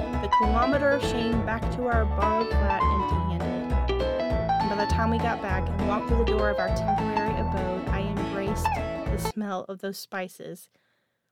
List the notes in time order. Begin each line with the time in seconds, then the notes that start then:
Already playing: E2
0.03 B3 E4 B4 E5 G#5
0.13 C#2 B2 B4 E5 G#5, cajon bass
0.32 B4 E5 G#5 B5, muted upright bass stroke
0.42 B1 D3 G#3 B3 E4 B4 E5 F#5 G#5, cajon slap
0.61 B3 E4 B4 E5 G#5
0.72 A1 A2 C#5 E5 A5, cajon bass
0.92 B4 C#5 E5 A5, muted upright bass stroke, cajon slap
1.02 F#1 E3 A3 C#4 E4 A4 C#5 E5 A5, cajon slap
1.20 C#4 E4 A4 C#5 E5 A5, muted upright bass stroke, cajon slap
1.32 G1 B2 C#5 E5 A5, cajon bass
1.51 C#5 E5 A5, muted upright bass stroke, cajon bass
1.62 A1 C#3 C#5 E5 A5, cajon slap
1.81 C#5 E5 A5, muted upright bass stroke, cajon slap
1.91 D2 D3 D5 F#5 A5, cajon bass
2.10 D5 F#5 A5
2.20 D3 A3 D4 E4 F#4 F#5, cajon slap
2.40 A4 D5 F#5 A5, muted upright bass stroke
2.51 C#2 A2 D5 F#5 A5, cajon bass
2.70 D5 F#5 A5, muted upright bass stroke
2.80 D2 D3 A3 D4 F#4 D5 F#5 A5 C6, cajon slap
2.99 D4 F#4 D5 F#5 A5 B5, muted upright bass stroke
3.11 E2 B4 E5 G#5, cajon bass
3.30 B4 E5 G#5
3.40 D3 G#3 B3 E4 B4 E5 F#5, cajon slap
3.59 B3 E4 B4 E5 G#5, muted upright bass stroke
3.70 B1 B2 B4 E5 G#5, cajon bass
3.89 G4 B4 E5 B5
3.99 D3 G#3 B3 E4 B4 C5 E5 G#5, cajon slap
4.19 B3 E4 B4 E5 G#5, muted upright bass stroke
4.30 A1 A2 C#5 E5 A5, cajon bass
4.49 C#5 E5 G5 A5
4.60 E3 A3 C#4 E4 C#5 E5 A5, cajon slap
4.78 C#4 E4 C#5 E5 A5, muted upright bass stroke
4.90 E2 C#5 E5 A5, cajon bass
5.09 C#5 E5 F#5
5.19 E3 A3 C#4 E4 C#5 E5 A5, cajon slap
5.38 C#4 E4 C#5 E5 A5, muted upright bass stroke
5.49 E1 E2 B4 E5 G#5, cajon bass
5.69 B4 E5 G#5
5.79 D3 G#3 B3 E4 B4 E5 G#5, cajon slap
5.97 B3 E4 B4 E5 B5, muted upright bass stroke
6.09 B1 F#2 B4 E5 G#5, cajon bass
6.28 G4 B4 E5 B5
6.39 G#2 B4 C5 E5 G#5, cajon slap
6.58 B4 E5 G#5, muted upright bass stroke
6.67 A1 A2 C#5 E5 A5, cajon bass
6.87 C#5 E5 F#5 G5
6.97 E3 A3 C#4 E4 C#5 E5 A5, cajon slap
7.15 C#4 E4 C#5 E5 A5, muted upright bass stroke
7.26 E1 E2 C#5 E5 A5, cajon bass
7.46 C#5 E5 A5
7.57 E3 A3 C#4 E4 C#5 E5 A5, cajon slap
7.76 C#4 E4 C#5 E5 A5, muted upright bass stroke
7.87 A1 A2 C#5 E5 A5, cajon bass
8.06 C#5 E5 A5
8.17 E3 A3 C#4 E4 C#5 E5 A5, cajon slap
8.36 C#4 E4 C#5 E5 A5, muted upright bass stroke
8.47 E1 E2 C#5 E5 A5, cajon bass
8.65 C#5 E5 F#5 A5
8.76 E3 A3 C#4 E4 C#5 E5 A5, cajon slap
8.95 C#4 E4 C#5 E5 A5, muted upright bass stroke
9.06 A1 A2 C#5 E5 A5, cajon bass
9.25 A4 C#5 E5 A5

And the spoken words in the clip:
the kilometer of shame back to our borrowed flat empty handed. By the time we got back and walked through the door of our temporary abode, I embraced the smell of those spices.